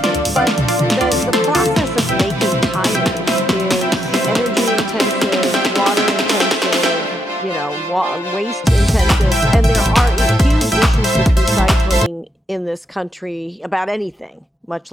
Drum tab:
CC |----------------|----------------|----------------|----------------|
HH |xxoxxxoxxxoxxxox|xxoxxxoxxxoxxxox|xxoxxxoxxxoxxxox|xxoxxxoxxxoxxxox|
CP |----------------|----------------|----------------|----------------|
SD |o---o---o---o---|o-o-o-o-o-o-o-o-|o-o-o-o-o-o-o-o-|oooooooooooooooo|
T2 |-----o-o--------|--o--o-o-o------|-----o-o--------|--o--o-o-o------|
BD |----------------|o---o---o---o---|o-o-o---o---o---|o---o---o---o---|

CC |----------------|x---------------|----------------|
HH |----------------|xxoxxxoxxxoxxxox|xxoxxxoxxxoxxxox|
CP |----------------|----x-------x---|----x-------x---|
SD |----------------|----------------|----------------|
T2 |----------------|--o--o-o-o------|-----o-o--------|
BD |----------------|o-o-o---o---o---|o---o---o---o---|